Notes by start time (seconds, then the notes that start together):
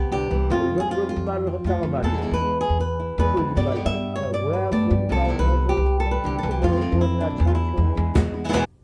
Already playing: C3 B3 G4
0.12 C2 D3 G4
0.30 C2 E3 G3 B3 E4
0.50 F2 C3 F3 A3 C4 F4
0.68 A3 C4 F4
0.78 F2 G#4
0.88 F3 A3 C4 F4
1.06 A3 C4 F4
1.16 F2
1.26 muted nylon-string guitar stroke
1.47 C4
1.64 F2 A3 C4 F4
1.83 F2 A3 C4 F4
2.03 E2 B2 E3 G#3 B3 E4 A4
2.08 E3 G#3 B3 E4
2.12 E3 G#3 B3 E4
2.17 E3 G#3 B3 E4
2.22 B2 E3 G#3 B3 E4
2.31 E2 B4
2.41 G#3 B3 E4
2.61 G#4
2.69 E2
2.79 B4, muted nylon-string guitar stroke
3.00 E4
3.18 E2 E3 G#3 B3 E4 B4
3.37 E2 F2 G#3 B3 E4
3.55 G2 B2 D3 G3 B3 G4 D5
3.62 D3 G3 B3 G4
3.66 D3 G3 B3 G4
3.71 D3 G3 B3 G4
3.75 B2 D3 G3 B3 G4
3.85 G2 E5
3.94 G3 B3 G4
4.15 C#5
4.23 G2
4.32 D5, muted nylon-string guitar stroke
4.53 B4
4.71 G2 D3 G3 A3 B3 G4 D5
4.90 G2 G3 B3 G4
5.09 C2 C3 E3 G3 B3 E4 A4
5.15 E3 G3 B3 E4
5.19 E3 G3 B3 E4
5.24 E3 G3 B3 E4
5.28 C3 E3 G3 B3 E4
5.39 C2 B4
5.47 G3 B3 E4
5.69 G4
5.77 C2
5.86 muted nylon-string guitar stroke
6.00 A4
6.06 G3
6.11 B4
6.24 C2 D3 E3 G3 B3 E4 G4
6.38 A4
6.43 C2 E3 G3 B3 E4
6.51 G4
6.62 F2 C3 F3 A3 C4 F4
6.67 F3 A3 C4 F4
6.72 F3 A3 C4 F4
6.76 F3 A3 C4 F4
6.81 C3 F3 A3 C4 F4
6.92 F2
7.00 A3 C4 E4
7.21 D4
7.30 B1
7.38 E2 E4, muted nylon-string guitar stroke
7.47 F4
7.55 E4
7.76 E2 E3 G#3 B3 E4
7.95 E2 G#3 B3 E4
8.14 E2 B2 E3 G#3 B3 E4, muted nylon-string guitar stroke, cajon bass
8.34 G#3 B3 E4
8.44 E3 G#3 B3 E4
8.49 E3 G#3 B3 E4
8.53 B2 E3 G#3 B3 E4, muted nylon-string guitar stroke, cajon slap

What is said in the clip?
벌건 거짓말을 한다고 말이요. 거짓말, 아, 왜 거짓말을 해서 그 모두 돈이나 착취하고,